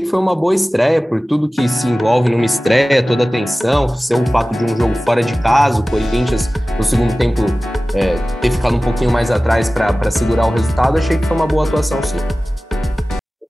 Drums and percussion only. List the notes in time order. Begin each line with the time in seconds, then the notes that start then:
1.58 cross-stick
2.00 cross-stick
2.27 cross-stick
2.92 cross-stick
3.61 cross-stick
3.73 kick, cross-stick, shaker
3.88 shaker
4.00 shaker
4.14 cross-stick, shaker
4.26 kick, shaker
4.41 cross-stick, shaker
4.53 shaker
4.68 shaker
4.80 kick, shaker
4.95 shaker
5.07 cross-stick, shaker
5.22 shaker
5.33 kick, high tom, shaker
5.47 mid tom, shaker
5.60 mid tom, shaker
5.75 floor tom, shaker
5.87 kick, cross-stick, crash, shaker
6.02 shaker
6.14 shaker
6.28 cross-stick, shaker
6.40 kick, shaker
6.55 kick, cross-stick, shaker
6.68 shaker
6.82 shaker
6.94 kick, shaker
7.09 shaker
7.21 cross-stick, shaker
7.36 shaker
7.48 kick, shaker
7.61 shaker
7.75 cross-stick, shaker
7.89 cross-stick, shaker
8.01 kick, cross-stick, shaker
8.17 shaker
8.28 shaker
8.42 cross-stick, shaker
8.55 kick, shaker
8.69 kick, cross-stick, shaker
8.82 shaker
8.97 shaker
9.09 kick, shaker
9.23 shaker
9.35 cross-stick, shaker
9.51 shaker
9.62 kick, shaker
9.76 shaker
9.89 cross-stick, shaker
10.03 cross-stick, shaker
10.15 kick, cross-stick, shaker
10.31 shaker
10.43 shaker
10.57 cross-stick, shaker
10.69 kick, shaker
10.84 kick, cross-stick, shaker
10.97 shaker
11.11 shaker
11.23 kick, shaker
11.38 shaker
11.50 cross-stick, shaker
11.65 shaker
11.76 kick, shaker
11.90 shaker
12.03 cross-stick, shaker
12.18 cross-stick, shaker
12.30 kick, cross-stick, shaker
12.45 shaker
12.57 shaker
12.71 cross-stick, shaker
12.83 kick, shaker
12.98 kick, cross-stick, shaker
13.11 open hi-hat, shaker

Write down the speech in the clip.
que foi uma boa estreia por tudo que se envolve numa estreia, toda a tensão, ser o fato de um jogo fora de casa, o Corinthians no segundo tempo é, ter ficado um pouquinho mais atrás para segurar o resultado, achei que foi uma boa atuação, sim. Eu